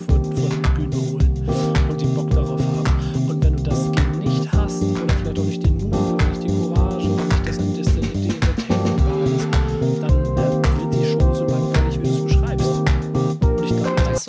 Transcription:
0.08 C2 D#3 A#3 C4 G4, kick, closed hi-hat
0.24 closed hi-hat
0.37 C3, open hi-hat
0.52 muted fingered electric bass stroke, clap, closed hi-hat
0.65 C2, kick, clap, closed hi-hat
0.80 closed hi-hat
0.92 C3, open hi-hat
1.08 closed hi-hat
1.20 C2, kick, closed hi-hat
1.36 closed hi-hat
1.47 C3 D#3 A#3 C4 G4, open hi-hat
1.63 muted fingered electric bass stroke, closed hi-hat
1.76 C2, finger snap, kick, clap, closed hi-hat
1.91 closed hi-hat
2.04 C3, open hi-hat
2.18 closed hi-hat
2.30 C2 D#3 A#3 C4 G4, kick, closed hi-hat
2.46 closed hi-hat
2.59 C3, open hi-hat
2.74 muted fingered electric bass stroke, open hi-hat
2.86 C2, kick, clap, closed hi-hat
3.02 closed hi-hat
3.14 C3, open hi-hat
3.29 closed hi-hat
3.42 C2, kick, closed hi-hat
3.58 closed hi-hat
3.70 C3 D#3 A#3 C4 G4, open hi-hat
3.85 muted fingered electric bass stroke, closed hi-hat
3.98 C2, finger snap, kick, clap, closed hi-hat
4.14 closed hi-hat
4.25 C3 D#3 A#3 C4 G4, open hi-hat
4.41 closed hi-hat
4.53 G1 F3 A#3 D4 G4, kick, closed hi-hat
4.68 closed hi-hat
4.81 G2, open hi-hat
4.96 muted fingered electric bass stroke, clap, closed hi-hat
5.09 G1, kick, clap, closed hi-hat
5.25 closed hi-hat
5.37 G2, open hi-hat
5.51 closed hi-hat
5.64 G1, kick, closed hi-hat
5.79 closed hi-hat
5.91 G2 F3 A#3 D4 G4, open hi-hat
6.07 muted fingered electric bass stroke, closed hi-hat
6.20 G1, finger snap, kick, clap, closed hi-hat
6.35 closed hi-hat
6.48 G2, open hi-hat
6.63 closed hi-hat
6.75 G1 F3 A#3 D4 G4, kick, closed hi-hat
6.91 closed hi-hat
7.04 G2, open hi-hat
7.19 muted fingered electric bass stroke, clap, open hi-hat
7.31 G1, kick, clap, closed hi-hat
7.47 finger snap, closed hi-hat
7.59 G2, open hi-hat
7.74 closed hi-hat
7.87 G1, kick, snare, closed hi-hat
8.02 snare, closed hi-hat
8.14 G2, open hi-hat
8.29 muted fingered electric bass stroke, snare, closed hi-hat
8.42 G1, kick, snare, clap, closed hi-hat
8.57 snare, closed hi-hat
8.70 G2 F3 A#3 D4 G4, snare, open hi-hat
8.85 snare, closed hi-hat
8.97 C2 D#3 C4 G4, kick, closed hi-hat, crash
9.13 closed hi-hat
9.26 C3, open hi-hat
9.41 A4, muted fingered electric bass stroke, clap, closed hi-hat
9.53 C2, kick, clap, closed hi-hat
9.68 closed hi-hat
9.81 C3 A#4, open hi-hat
9.96 closed hi-hat
10.09 C2 C5, kick, closed hi-hat
10.25 closed hi-hat
10.36 C3 D#3 A#3 C4 G4, open hi-hat
10.52 muted fingered electric bass stroke, closed hi-hat
10.64 C2 A#4, finger snap, kick, clap, closed hi-hat
10.80 closed hi-hat
10.92 C3, open hi-hat
11.08 closed hi-hat
11.19 C2 D#3 A#3 C4 G4 C5, kick, closed hi-hat
11.35 closed hi-hat
11.48 C3, open hi-hat
11.63 muted fingered electric bass stroke, open hi-hat
11.75 C2 A#4, kick, clap, closed hi-hat
11.91 closed hi-hat
12.04 C3 G4, open hi-hat
12.18 closed hi-hat
12.31 C2, kick, closed hi-hat
12.47 closed hi-hat
12.58 C3 D#3 A#3 C4 G4, open hi-hat
12.74 muted fingered electric bass stroke, closed hi-hat
12.87 C2, finger snap, kick, clap, closed hi-hat
13.02 closed hi-hat
13.14 C3 D#3 A#3 C4 G4, open hi-hat
13.30 closed hi-hat
13.41 A#1 F3 A#3 D4 G4 A#4, kick, closed hi-hat
13.58 closed hi-hat
13.70 A#2, open hi-hat
13.85 C5, muted fingered electric bass stroke, clap, closed hi-hat
13.98 A#1, kick, clap, closed hi-hat
14.13 closed hi-hat

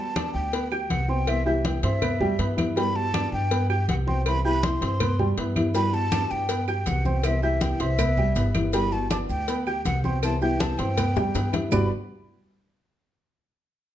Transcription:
Already playing: F#4 A5
0.00 B3
0.16 G3 B3 D4 F#4 D5 D6, cowbell, high conga, claves
0.34 D2 G5
0.53 B3 B4 B5, muted nylon-string guitar stroke, cowbell, high conga
0.71 G4 G5 G6, high conga, claves
0.90 C2 G3 B3 F#4 F#5, cowbell, high conga
1.08 B3 C4 F#4 C5 G5 C6
1.27 C3 E3 G3 B3 E4 E5, cowbell, high conga, claves
1.46 E3 G3 B3 E4 G4 E5 G5 G6, high conga
1.64 E3 G3 B3 E4 G5, cowbell, high conga
1.83 G2 C4 C5 E5 C6, cowbell, high conga
2.02 B3 B4 B5, muted nylon-string guitar stroke, cowbell, high conga, low conga, claves
2.20 F#2 G3 G4 G5, high conga, low conga
2.39 G2 E3 G3 B3 E4 B4 B5, cowbell, high conga
2.57 E3 G3 B3 E4, cowbell, high conga, claves
2.76 G3 B3 F#4 G4 G5 B5, cowbell, high conga
2.95 B3 F#4 A5, high conga
3.13 G3 B3 D4 F#4 D5 D6, cowbell, high conga, claves
3.32 G2 G5
3.51 B3 B4 B5, muted nylon-string guitar stroke, cowbell, high conga
3.69 G4 G5 G6, high conga, claves
3.88 C2 G3 B3 F#4 F#5, cowbell, high conga
4.07 B3 C4 F#4 C5 G5 C6, high conga
4.26 C3 E3 G3 B3 E4 B5, cowbell, high conga, claves
4.44 E3 G3 B3 E4 G4 G5 B5 G6, high conga
4.63 E3 G3 B3 E4 C6, cowbell, high conga
4.81 G2 C4 C5 C6, cowbell, high conga
5.00 B3 B4 B5, muted nylon-string guitar stroke, cowbell, high conga, low conga, claves
5.19 G3 G4 G5, high conga, low conga
5.37 G2 E3 G3 B3 E4 B4 B5, cowbell, high conga
5.56 E3 G3 B3 E4, cowbell, high conga, claves
5.74 G3 B3 F#4 G4 G5 B5, cowbell, high conga, maracas
5.93 B3 F#4 A5, high conga, maracas
6.12 G3 B3 D4 F#4 D5 D6, cowbell, high conga, claves, maracas
6.31 G2 G5, maracas
6.49 B3 B4 B5, muted nylon-string guitar stroke, cowbell, high conga, maracas
6.68 G4 G5 G6, high conga, claves, maracas
6.86 C2 G3 B3 F#4 F#5, cowbell, high conga, maracas
7.05 B3 C4 F#4 C5 G5 C6, high conga, maracas
7.23 C3 E3 G3 B3 E4 E5, cowbell, high conga, claves, maracas
7.42 E3 G3 B3 E4 G4 E5 G5 G6, high conga, maracas
7.61 E3 G3 B3 E4 G5, cowbell, high conga, maracas
7.80 C2 C4 C5 E5 C6, cowbell, high conga, maracas
7.99 B3 B4 B5, muted nylon-string guitar stroke, cowbell, high conga, low conga, claves, maracas
8.17 G3 G4 G5, high conga, low conga, maracas
8.36 G1 E3 G3 B3 E4 B4 B5, cowbell, high conga, maracas
8.54 E3 G3 B3 E4, cowbell, high conga, claves, maracas
8.73 G3 B3 F#4 G4 G5 B5, cowbell, high conga, maracas
8.92 B3 F#4 A5, high conga, maracas
9.10 G3 B3 D4 F#4 D5 A5 D6, cowbell, high conga, claves, maracas
9.30 D2 G5, maracas
9.48 B3 B4 B5, muted nylon-string guitar stroke, cowbell, high conga, maracas
9.67 G4 G5 G6, high conga, claves, maracas
9.85 C2 G3 B3 F#4 F#5, cowbell, high conga, maracas
10.04 B3 C4 F#4 C5 G5 C6, high conga, maracas
10.22 C3 E3 G3 B3 E4 A5, cowbell, high conga, claves, maracas
10.41 E3 G3 B3 E4 G4 G5 G6, high conga, maracas
10.60 E3 G3 B3 A5, cowbell, high conga, maracas
10.78 G2 C4 C5 G5 C6, cowbell, high conga, maracas
10.97 B3 B4 B5, muted nylon-string guitar stroke, cowbell, high conga, low conga, claves, maracas
11.16 F#2 G3 G4 G5, high bongo, high conga, low conga, maracas
11.34 G2 E3 G3 B3 E4 B4 B5, cowbell, low bongo, maracas
11.53 E3 G3 B3 E4, cowbell, low bongo, high conga, claves, maracas
11.71 G1 G3 B3 D4 F#4 G4 B4 D5 B5, low bongo, low conga, claves, maracas

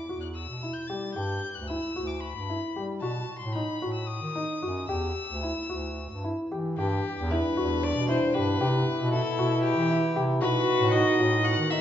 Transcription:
Already playing: D6
0.09 E2 F#4
0.21 F#6
0.34 E6
0.49 B2
0.63 E4
0.73 G6
0.87 G3 G4 A6
1.14 G2 G4 G6
1.55 D2 F#6
1.67 E4 E6
1.96 D2 F#4
2.07 D6
2.20 B5
2.36 G2
2.49 E4
2.76 G3 G4
3.00 B2 F#4 A5
3.38 A2 C6
3.53 D#4 B5
3.82 A2 F#4
3.93 E6
4.06 D#6
4.22 D#3
4.35 D#4
4.62 F#2 F#4
4.87 E2 G4 E6
5.29 D2
5.43 E4
5.69 D2 F#4
6.10 G2
6.24 E4
6.51 E3 G4
6.77 G2 E3 G3 B3 D4 G4
7.17 E2
7.30 E4 B4
7.56 E2 F#4
7.83 D5
7.96 B2
8.09 E4 C5
8.34 G2 G4 B4
8.60 B2 C3 E4 G4
8.99 B2
9.12 E4 A4
9.38 B2 F#4
9.63 G4
9.77 E3
9.90 E4
10.15 C3 G4
10.41 B2 A3 D#4 F#4 B4
10.80 A2
10.92 D#4 D#5
11.19 A2 F#4
11.45 F#5
11.58 D#3
11.70 D#4 E5

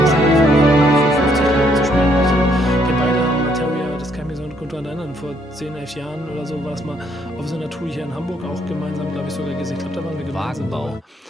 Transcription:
Already playing: D2 B2 A3 F#4 A4 B4 F#5
0.07 E3 B3 C#4 E4 F#4 A4 E5
0.44 D3 B3 D4 F#4 A4 B4 D5 F#5
0.62 B5
0.80 B3 F#4 A4 F#5
0.99 A5
1.16 C#2 C#3 A3 B3 C#4 F#4 A4 C#5 F#5
1.53 B3 F#4 A4
1.72 F#4
1.89 B1 B2 C#3 A#3 C#4 F#4 C#5 F#5
2.09 F#3
2.28 B2 C#4 F#4 C#5
2.46 F#4
2.63 B2 F#3 B3 F#4 B4 C#5 F#5
2.82 B4
3.00 B3 F#4 C#5 F#5
3.18 C#6
3.37 B3 F#4 C#5 F#5
3.55 B4
3.74 B3 F#4 C#5
3.93 F#4
4.11 C#2 C#3 G#4 C#5 F5
4.35 G#2
4.49 G#3
4.60 F4
4.84 G#2 C#5
5.08 G#3
5.22 G#4
5.33 G#2
5.57 C#5 F5
5.81 G#2
5.93 G#4
6.04 F4
6.26 A#1 A#2 A#4
6.51 F2
6.65 A#3
6.77 F4
6.99 F2 C#5
7.25 A#3
7.36 A#4
7.47 F2
7.71 C#5 F5
7.96 F2
8.06 A#4
8.19 F4
8.40 F#2 C#5 D#5
8.63 C#3
8.77 A#3
8.89 D#4
9.10 C#3 C#5
9.34 A#3
9.47 A#4
9.59 C#3
9.84 C#5 D#5
10.08 C#3
10.21 A#4
10.32 D#4
10.56 A2 A4 B4 E5
10.82 E3
10.94 A3

